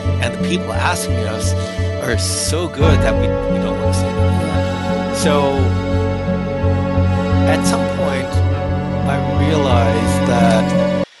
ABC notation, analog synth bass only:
X:1
M:4/4
L:1/8
Q:1/4=87
K:F#m
V:1 name="Analog synth bass" clef=bass
F,, F, F,, F,, F,, F,, F,, F,, | F,, F,, F, F,, F,, F,, F, F, | F,, F,, F, F,, F,, F,, F, F, | F,, F,, F, F,, F,, F,, F, F, |]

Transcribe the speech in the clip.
and the people asking us are so good that we, we don't want to say no. Yeah. So at some point, I realized that